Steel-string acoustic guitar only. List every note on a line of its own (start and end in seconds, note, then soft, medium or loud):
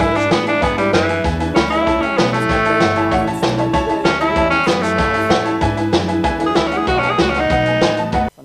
0.00 0.15 E3 medium
0.00 0.16 G#3 medium
0.00 0.14 D4 medium
0.00 0.13 E4 medium
0.14 0.31 E3 soft
0.14 0.31 G#3 medium
0.14 0.31 D4 medium
0.14 0.30 E4 soft
0.31 0.46 E2 medium
0.31 0.47 B2 medium
0.31 0.47 E3 medium
0.31 0.47 G#3 medium
0.31 0.45 D4 medium
0.31 0.44 E4 medium
0.45 0.61 E3 soft
0.45 0.62 G#3 soft
0.45 0.62 D4 soft
0.45 0.61 E4 soft
0.61 0.77 E2 medium
0.61 0.78 B2 medium
0.61 0.78 E3 medium
0.61 0.78 G#3 medium
0.61 0.77 D4 medium
0.61 0.75 E4 medium
0.77 0.94 E3 soft
0.77 0.94 G#3 soft
0.77 0.93 D4 soft
0.77 0.93 E4 medium
0.93 1.09 E2 medium
0.93 1.09 B2 medium
0.93 1.10 E3 medium
0.93 1.09 G#3 medium
0.93 1.09 D4 medium
0.93 1.07 E4 medium
1.08 1.22 E3 soft
1.08 1.24 G#3 soft
1.08 1.25 D4 soft
1.08 1.24 E4 medium
1.24 1.40 E3 medium
1.24 1.40 G#3 medium
1.24 1.40 D4 medium
1.24 1.39 E4 medium
1.40 1.56 E3 medium
1.40 1.57 G#3 medium
1.40 1.56 D4 medium
1.40 1.56 E4 medium
1.56 1.71 E2 medium
1.56 1.72 B2 medium
1.56 1.72 E3 medium
1.56 1.72 G#3 medium
1.56 1.71 D4 medium
1.56 1.70 E4 medium
1.71 1.86 E3 soft
1.71 1.88 G#3 soft
1.71 1.87 D4 soft
1.71 1.87 E4 medium
1.87 2.02 A2 medium
1.87 2.03 E3 medium
1.87 2.03 G3 medium
1.87 2.03 C#4 medium
1.87 2.01 E4 medium
2.02 2.18 G3 soft
2.02 2.19 C#4 soft
2.02 2.18 E4 soft
2.18 2.33 A2 medium
2.18 2.34 E3 medium
2.18 2.34 G3 medium
2.18 2.34 C#4 medium
2.18 2.33 E4 medium
2.34 2.49 G3 soft
2.34 2.51 C#4 soft
2.34 2.49 E4 medium
2.50 2.65 E3 medium
2.50 2.65 G3 medium
2.50 2.65 C#4 medium
2.64 2.80 G3 soft
2.64 2.80 C#4 medium
2.64 2.80 E4 medium
2.80 2.96 A2 medium
2.80 2.96 E3 medium
2.80 2.96 G3 medium
2.80 2.96 C#4 medium
2.80 2.94 E4 loud
2.95 3.11 G3 soft
2.95 3.11 C#4 soft
2.95 3.11 E4 medium
3.11 3.27 A2 medium
3.11 3.27 E3 medium
3.11 3.27 G3 loud
3.11 3.27 C#4 medium
3.11 3.26 E4 loud
3.27 3.41 G3 soft
3.27 3.43 C#4 medium
3.27 3.43 E4 medium
3.42 3.58 A2 loud
3.42 3.58 E3 medium
3.42 3.58 G3 loud
3.42 3.58 C#4 loud
3.42 3.56 E4 loud
3.58 3.72 G3 soft
3.58 3.74 C#4 medium
3.58 3.74 E4 medium
3.72 3.89 E3 medium
3.72 3.89 G3 medium
3.72 3.89 C#4 medium
3.72 3.87 E4 medium
3.88 4.04 G3 soft
3.88 4.04 C#4 medium
3.88 4.05 E4 medium
4.04 4.20 A2 medium
4.04 4.21 E3 medium
4.04 4.21 G3 medium
4.04 4.20 C#4 medium
4.04 4.18 E4 medium
4.19 4.35 G3 soft
4.19 4.35 C#4 soft
4.19 4.36 E4 soft
4.35 4.52 A2 medium
4.35 4.52 E3 medium
4.35 4.52 G3 medium
4.35 4.52 C#4 medium
4.35 4.51 E4 medium
4.52 4.67 G3 soft
4.52 4.68 C#4 soft
4.52 4.68 E4 soft
4.67 4.83 A2 medium
4.67 4.84 E3 medium
4.67 4.84 G3 medium
4.67 4.83 C#4 medium
4.67 4.81 E4 medium
4.82 4.98 G3 soft
4.82 4.99 C#4 soft
4.82 4.99 E4 medium
4.97 5.14 E3 medium
4.97 5.15 G3 medium
4.97 5.15 C#4 medium
4.97 5.13 E4 medium
5.14 5.30 G3 soft
5.14 5.30 C#4 medium
5.14 5.30 E4 medium
5.30 5.46 A2 medium
5.30 5.46 E3 medium
5.30 5.46 G3 medium
5.30 5.45 C#4 medium
5.30 5.44 E4 medium
5.45 5.62 G3 medium
5.45 5.62 C#4 medium
5.45 5.61 E4 medium
5.60 5.77 E2 medium
5.60 5.77 B2 loud
5.60 5.78 E3 loud
5.60 5.78 G#3 loud
5.60 5.77 D4 loud
5.60 5.75 E4 loud
5.77 5.92 E3 soft
5.77 5.92 G#3 soft
5.77 5.93 D4 medium
5.77 5.93 E4 medium
5.92 6.08 E2 medium
5.92 6.08 B2 medium
5.92 6.09 E3 loud
5.92 6.09 G#3 loud
5.92 6.08 D4 loud
5.92 6.07 E4 loud
6.08 6.22 E3 soft
6.08 6.24 G#3 medium
6.08 6.24 D4 medium
6.08 6.24 E4 medium
6.23 6.40 E3 medium
6.23 6.40 G#3 medium
6.23 6.40 D4 medium
6.23 6.38 E4 medium
6.40 6.56 E3 soft
6.40 6.56 G#3 medium
6.40 6.56 D4 medium
6.40 6.56 E4 medium
6.56 6.72 E2 medium
6.56 6.72 B2 medium
6.56 6.72 E3 medium
6.56 6.72 G#3 medium
6.56 6.72 D4 medium
6.56 6.71 E4 medium
6.72 6.88 E3 soft
6.72 6.88 G#3 soft
6.72 6.88 D4 soft
6.72 6.87 E4 medium
6.87 7.03 B2 medium
6.87 7.03 D#3 medium
6.87 7.04 A3 medium
6.87 7.03 B3 medium
6.87 7.02 F#4 medium
7.03 7.19 A3 soft
7.03 7.19 B3 soft
7.03 7.19 F#4 soft
7.19 7.34 B2 medium
7.19 7.35 D#3 medium
7.19 7.35 A3 medium
7.19 7.35 B3 medium
7.19 7.32 F#4 medium
7.34 7.50 A3 soft
7.34 7.51 B3 soft
7.34 7.50 F#4 medium
7.50 7.66 D#3 medium
7.50 7.67 A3 medium
7.50 7.66 B3 medium
7.50 7.64 F#4 medium
7.65 7.81 A3 soft
7.65 7.82 B3 medium
7.65 7.81 F#4 medium
7.81 7.97 B2 medium
7.81 7.97 D#3 medium
7.81 7.97 A3 medium
7.81 7.97 B3 medium
7.81 7.95 F#4 medium
7.96 8.12 A3 soft
7.96 8.13 B3 soft
7.96 8.12 F#4 medium
8.12 8.28 B2 medium
8.12 8.29 D#3 loud
8.12 8.29 A3 medium
8.12 8.28 B3 loud
8.12 8.25 F#4 loud